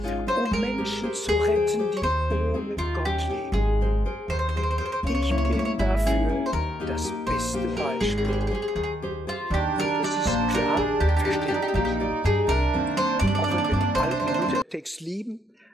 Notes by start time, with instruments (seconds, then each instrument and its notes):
Already playing: upright bass G#1, nylon-string guitar G#3, mandolin C#5
0.04 nylon-string guitar C#4 D#4 F4
0.27 nylon-string guitar C#4 D#4 F4, mandolin C5
0.45 mandolin C5
0.51 upright bass G#1, nylon-string guitar G#3, mandolin A#4
0.78 nylon-string guitar G4 G#4 C5
1.03 nylon-string guitar G4 G#4 C5
1.27 upright bass D#2, nylon-string guitar D#3, mandolin G#4
1.55 nylon-string guitar G#4 C5 G5
1.79 nylon-string guitar G4 G#4 C5
1.97 mandolin C#5
2.02 upright bass D#2, nylon-string guitar D#3, mandolin C5
2.30 nylon-string guitar C4 D#4 G#4
2.54 nylon-string guitar C4 D#4 G#4
2.77 upright bass D#2, nylon-string guitar D#3, mandolin F4
3.05 nylon-string guitar C#4 D#4 G4, mandolin G4
3.29 nylon-string guitar C#4 D#4 G4
3.52 upright bass G#1, nylon-string guitar G#3, mandolin G#4
3.81 nylon-string guitar G#4 A#4 C5
4.05 nylon-string guitar G#4 A#4 C5
4.28 upright bass D#2, nylon-string guitar D#3, mandolin C5
4.39 mandolin C5
4.49 mandolin C5
4.56 nylon-string guitar G#4 A#4 C5, mandolin C5
4.63 mandolin C5
4.71 mandolin C5
4.78 nylon-string guitar G#4 A#4 C5, mandolin C5
4.86 mandolin C5
4.92 mandolin C5
5.03 upright bass C#2, nylon-string guitar C#3, mandolin C#5
5.15 mandolin C#5
5.23 mandolin C#5
5.30 nylon-string guitar A#3 C#4 E4, mandolin C#5
5.38 mandolin C#5
5.45 mandolin C#5
5.53 nylon-string guitar A#3 C#4 E4, mandolin C#5
5.59 mandolin C#5
5.65 mandolin C#5
5.78 upright bass G#1, nylon-string guitar G#3, mandolin E4
6.05 nylon-string guitar A#3 C#4 E4, mandolin G#4
6.29 nylon-string guitar A#3 C#4 E4
6.46 mandolin C5
6.53 upright bass D#2, nylon-string guitar D#3, mandolin A#4
6.80 nylon-string guitar A#3 D#4 G4
7.04 nylon-string guitar A#3 D#4 G4
7.27 upright bass A#1, nylon-string guitar A#3, mandolin C5
7.53 nylon-string guitar A#3 D#4 G4
7.76 nylon-string guitar A#3 D#4 G4, mandolin A#4
8.01 upright bass G#1, nylon-string guitar G#3, mandolin G#4
8.10 mandolin G#4
8.18 mandolin G#4
8.25 nylon-string guitar G4 G#4 C5, mandolin G#4
8.33 mandolin G#4
8.41 mandolin G#4
8.47 nylon-string guitar G4 G#4, mandolin G#4
8.52 mandolin G#4, nylon-string guitar C5
8.62 mandolin G#4
8.68 mandolin G#4
8.75 upright bass D#2, nylon-string guitar D#3, mandolin G#4
8.83 mandolin G#4
9.02 nylon-string guitar G4 G#4 C5
9.27 mandolin F4, nylon-string guitar G4 G#4 C5
9.50 upright bass D#2, nylon-string guitar D#3, accordion D4, mandolin G4
9.78 nylon-string guitar D#3 D4 G4, mandolin A#4
10.02 nylon-string guitar D#3 D4 G4, mandolin D5
10.25 upright bass A#1, nylon-string guitar A#3, mandolin C5
10.53 nylon-string guitar D#3 D4 G4, mandolin A#4
10.76 upright bass A#1, nylon-string guitar D#3 D4 G4, mandolin G#4
11.00 upright bass D#2, nylon-string guitar D#3, mandolin G4
11.09 mandolin G4
11.17 mandolin G4
11.25 nylon-string guitar D4 D#4 G4, mandolin G4
11.33 mandolin G4
11.41 mandolin G4
11.48 nylon-string guitar D#4 G4 D5, mandolin G4
11.53 accordion D#4, mandolin G4
11.62 mandolin G4
11.68 mandolin G4
11.74 upright bass A#1, nylon-string guitar A#3, mandolin G4
11.85 mandolin G4
12.00 nylon-string guitar D#4 G4 D5
12.24 upright bass G2, nylon-string guitar D4 D#4 G4, mandolin G#4
12.47 upright bass C2, nylon-string guitar C3, accordion D4, mandolin A#4
12.74 nylon-string guitar D#3 A#3 C4
12.97 nylon-string guitar D#3 A#3 C4, mandolin C5
13.19 upright bass G2, nylon-string guitar G3, mandolin D5
13.27 mandolin D5
13.35 mandolin D5
13.44 nylon-string guitar A#3, mandolin D5
13.49 nylon-string guitar D#3 C4, mandolin D5
13.58 mandolin D5
13.64 mandolin D5
13.71 upright bass G2, nylon-string guitar D#3 A#3 C4, mandolin D5
13.81 mandolin D5
13.95 upright bass C2, nylon-string guitar C3, mandolin C5
14.03 mandolin C5
14.11 mandolin C5
14.20 nylon-string guitar D#3 A#3 C4, mandolin C5
14.28 mandolin C5
14.34 mandolin C5
14.42 mandolin C5
14.46 nylon-string guitar D#3 A#3 C4, mandolin C5
14.55 mandolin C5